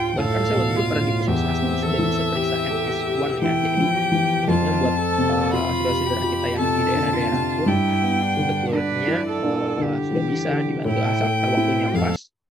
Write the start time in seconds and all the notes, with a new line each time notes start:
Already playing: D2 A2 D4 F4 G4 G5
0.18 A2 A4 F5
0.54 B2
0.76 F4
0.92 A2
1.26 E2 G4 E5
1.62 C4
1.82 A4
1.99 E3
2.35 G4
2.71 A4
3.06 G4
3.41 E3 E4 G5
3.77 F3
3.96 G4
4.12 E3
4.47 F2 F4 A5
4.83 C4
5.01 A4
5.18 C3
5.53 F4 B5
5.88 G4
6.06 G4
6.24 F4
6.58 C3 A4 A5
6.95 D3
7.13 F4
7.32 C3
7.66 G2 E4 G5
8.02 B3
8.22 D4
8.37 D3
8.73 D4 B4 D5
9.08 E4
9.29 A4
9.44 D4
9.78 D3
9.83 G4
10.13 E3
10.49 D3
10.85 A2 E4 G5
11.21 A3
11.42 E4
11.57 C4 E4
11.94 F2 A4 F5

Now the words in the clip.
bahkan saya waktu dulu pada di puskesmas pun sudah bisa periksa NS1 ya. Jadi maksudnya buat uh, saudara-saudara kita yang di daerah-daerah pun sebetulnya uh, sudah bisa dibantu. Asalkan waktunya pas